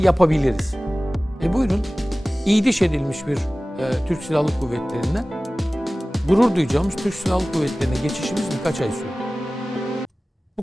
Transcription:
0.00 0.21 C2 medium
0.00 2.23 D3 medium
0.00 2.23 A3 medium
0.00 2.23 B3 medium
0.00 2.22 G4 medium
0.00 kick loud
0.31 0.76 G1 medium
0.31 0.55 A3 medium
0.31 0.55 B3 medium
0.31 0.55 D4 medium
0.31 0.55 G4 loud
0.59 finger snap loud
0.59 kick loud
0.73 1.12 A3 loud
0.73 1.12 B3 medium
0.73 1.12 D4 medium
0.73 1.12 G4 loud
0.87 1.32 G1 medium
1.14 kick loud
1.42 1.87 G1 medium
1.42 1.58 A3 loud
1.42 1.58 B3 medium
1.42 1.58 D4 medium
1.42 1.58 G4 loud
1.70 2.17 A3 medium
1.70 2.17 B3 medium
1.70 2.17 D4 medium
1.70 2.17 G4 medium
1.70 kick loud
1.70 snare medium
1.84 snare medium
1.98 2.20 G1 medium
1.98 snare medium
2.12 snare medium
2.25 10.05 C3 medium
2.25 6.66 G3 medium
2.25 2.57 B3 medium
2.25 2.57 C4 medium
2.25 6.66 E4 medium
2.25 2.57 E4 medium
2.25 2.57 G4 medium
2.25 6.66 B4 medium
2.25 kick loud
2.25 snare soft
2.25 crash medium
2.25 riser medium
2.81 3.12 B3 medium
2.81 3.13 C4 medium
2.81 3.38 E4 loud
2.81 3.13 E4 medium
2.81 3.13 G4 medium
2.81 kick loud
2.81 snare medium
3.37 3.60 B3 medium
3.37 3.60 C4 medium
3.37 4.22 D4 loud
3.37 3.60 E4 medium
3.37 3.60 G4 medium
3.37 kick loud
3.37 snare medium
3.78 4.10 B3 medium
3.78 4.10 C4 medium
3.78 4.10 E4 medium
3.78 4.10 G4 medium
3.92 kick loud
3.92 snare medium
4.20 5.33 C4 medium
4.34 4.57 B3 medium
4.34 4.57 C4 medium
4.34 4.57 E4 medium
4.34 4.58 A4 medium
4.48 kick loud
4.48 snare medium
4.48 closed hi-hat medium
4.62 closed hi-hat medium
4.75 5.07 C4 medium
4.75 5.07 E4 medium
4.75 5.07 A4 medium
4.75 5.07 B4 medium
4.90 closed hi-hat medium
5.03 kick loud
5.03 snare medium
5.03 closed hi-hat medium
5.17 closed hi-hat medium
5.31 5.55 B3 medium
5.31 5.55 C4 medium
5.31 6.42 E4 loud
5.31 5.55 E4 medium
5.31 5.55 A4 medium
5.45 closed hi-hat medium
5.59 kick loud
5.59 snare medium
5.59 closed hi-hat medium
5.72 6.04 B3 medium
5.72 6.04 C4 medium
5.72 6.04 E4 medium
5.72 6.04 G4 medium
5.72 closed hi-hat medium
5.87 snare medium
6.00 closed hi-hat medium
6.14 kick loud
6.14 snare medium
6.14 closed hi-hat medium
6.28 6.52 B3 loud
6.28 6.52 C4 loud
6.28 6.52 E4 medium
6.28 6.52 G4 loud
6.28 closed hi-hat medium
6.42 snare medium
6.56 closed hi-hat medium
6.70 7.01 A3 medium
6.70 10.05 A3 medium
6.70 7.01 B3 medium
6.70 7.01 C4 medium
6.70 10.05 G4 medium
6.70 7.02 G4 loud
6.70 10.05 B4 medium
6.70 kick loud
6.70 snare loud
6.70 closed hi-hat medium
6.70 tambourine soft
6.84 closed hi-hat medium
6.98 snare medium
6.98 open hi-hat medium
6.98 tambourine soft
7.12 closed hi-hat medium
7.25 7.57 A3 medium
7.25 7.57 B3 medium
7.25 7.57 C4 medium
7.25 7.83 E4 loud
7.25 7.57 G4 medium
7.25 kick loud
7.25 snare loud
7.25 closed hi-hat medium
7.25 tambourine medium
7.40 snare loud
7.40 closed hi-hat medium
7.53 snare loud
7.53 open hi-hat medium
7.53 tambourine medium
7.67 snare loud
7.67 closed hi-hat medium
7.81 8.05 A3 medium
7.81 8.05 B3 medium
7.81 8.05 C4 medium
7.81 8.66 D4 loud
7.81 8.05 G4 medium
7.81 kick loud
7.81 snare loud
7.81 closed hi-hat medium
7.95 snare loud
7.95 closed hi-hat medium
8.09 snare loud
8.09 open hi-hat medium
8.09 tambourine soft
8.23 8.54 A3 medium
8.23 8.54 B3 medium
8.23 8.54 C4 medium
8.23 8.54 G4 medium
8.23 snare loud
8.23 closed hi-hat medium
8.37 snare loud
8.37 closed hi-hat medium
8.37 tambourine medium
8.51 snare loud
8.51 closed hi-hat medium
8.65 9.75 C4 loud
8.65 open hi-hat medium
8.65 tambourine soft
8.78 9.02 A3 medium
8.78 9.02 B3 medium
8.78 9.02 C4 medium
8.78 9.02 G4 medium
8.78 closed hi-hat medium
9.20 9.51 A3 medium
9.20 9.51 C4 medium
9.20 9.51 G4 medium
9.20 9.51 B4 medium
9.75 9.99 A3 medium
9.75 9.99 B3 medium
9.75 9.99 C4 medium
9.75 10.05 C4 medium
9.75 9.99 G4 medium

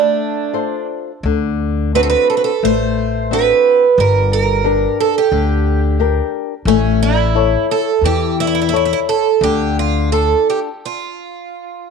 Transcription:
0.00 0.51 A3 medium
0.00 0.86 D4 medium
0.53 1.10 F4 soft
0.53 1.11 A4 soft
0.53 1.11 C5 soft
1.23 2.14 D2 medium
1.23 1.92 D3 medium
1.95 2.50 C4 soft
1.95 2.50 D4 soft
1.95 2.50 F#4 medium
1.95 2.02 B4 medium
2.03 2.09 A4 medium
2.10 2.29 B4 medium
2.30 2.36 A4 medium
2.37 2.43 B4 medium
2.44 2.64 A4 medium
2.63 3.51 A1 medium
2.63 3.29 A3 medium
2.63 3.33 C5 loud
3.31 3.84 C4 soft
3.31 3.85 D4 soft
3.31 3.85 F#4 soft
3.31 4.00 B4 medium
3.98 4.85 G1 loud
3.98 4.63 G3 medium
3.98 4.32 A#4 medium
4.33 5.00 A#4 medium
4.64 5.18 D4 soft
4.64 5.18 G4 soft
4.64 5.19 A#4 medium
5.00 5.15 A4 medium
5.18 6.30 G4 medium
5.32 6.19 D2 medium
5.32 5.97 D3 medium
5.99 6.53 D4 soft
5.99 6.53 G4 soft
5.99 6.53 A#4 soft
6.65 7.54 A1 loud
6.65 7.32 A3 medium
6.65 7.02 C#4 loud
7.03 7.65 E4 medium
7.35 7.89 E4 medium
7.35 7.90 A4 medium
7.35 7.90 C#5 medium
7.71 8.05 A4 medium
8.01 8.92 E2 medium
8.01 8.71 E3 medium
8.05 8.40 G4 loud
8.40 8.46 E4 medium
8.47 8.54 E4 medium
8.55 8.60 E4 medium
8.62 8.68 E4 medium
8.69 8.75 E4 medium
8.69 9.27 E4 soft
8.69 9.27 A4 soft
8.74 8.83 E4 medium
8.74 9.28 C#5 medium
8.85 8.91 E4 medium
8.93 8.99 E4 medium
9.09 9.43 A4 medium
9.41 10.32 D2 loud
9.41 10.09 D3 medium
9.41 9.78 G4 medium
9.79 10.12 F4 medium
10.12 10.68 D4 soft
10.12 10.68 F4 soft
10.12 10.48 A4 medium
10.12 10.69 A4 medium
10.50 10.59 G4 medium
10.85 11.87 F4 medium

